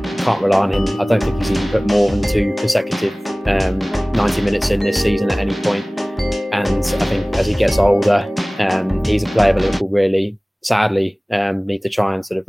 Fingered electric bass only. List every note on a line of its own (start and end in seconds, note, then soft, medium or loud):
0.73 0.85 F1 medium
1.22 2.05 F1 medium
2.24 2.40 F1 medium
3.45 3.58 F1 medium
3.94 4.59 F1 medium
4.62 4.79 F1 medium
4.96 5.13 F1 medium
6.18 6.31 F1 medium
6.67 7.32 F1 medium
7.34 7.51 F1 medium
7.68 7.85 F1 medium
8.90 9.03 F1 medium
9.39 9.82 F1 medium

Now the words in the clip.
can't rely on him. I don't think he's even put more than two consecutive um, 90 minutes in this season at any point. And I think as he gets older, um, he's a player that Liverpool really, sadly, um, need to try and sort of